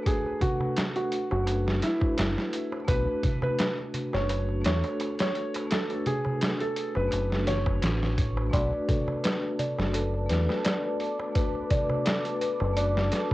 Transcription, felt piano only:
0.07 0.38 G#4 medium
0.42 0.90 F#4 medium
0.96 1.27 F#4 medium
1.32 1.78 F#4 medium
1.83 2.76 E4 medium
2.88 3.37 B4 medium
3.43 3.74 B4 medium
4.14 4.60 C#5 medium
4.66 5.14 C#5 medium
5.21 5.66 C#5 medium
5.71 6.03 A4 medium
6.07 6.55 G#4 medium
6.61 6.92 A4 medium
6.96 7.43 B4 medium
7.47 8.40 C#5 medium

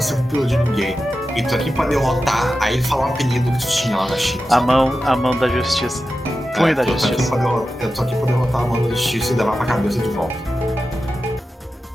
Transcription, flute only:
0.00 0.18 E5 medium
0.51 0.65 D5 loud
0.66 0.83 A4 medium
0.82 0.97 E5 medium
0.97 1.15 D5 medium
1.13 1.28 A4 medium
1.28 1.44 F5 medium
1.45 1.62 C#5 medium
1.60 1.74 B4 medium
1.75 1.92 F5 medium
1.91 2.07 C#5 medium
2.06 2.23 B4 medium
2.21 2.37 F5 medium
2.37 2.68 C5 medium
3.00 3.48 A5 medium
3.47 3.65 G5 medium
3.63 4.08 E5 medium
4.10 4.24 B4 medium
4.56 4.72 B5 medium
4.70 4.85 E6 medium
4.86 5.03 D6 medium
5.02 5.19 B5 medium
5.17 6.08 C#6 loud
6.42 6.59 E5 medium
6.57 6.72 F#5 medium
6.72 7.04 A5 medium
7.03 7.21 D#5 medium
7.19 7.33 B4 medium
7.34 7.49 G4 loud

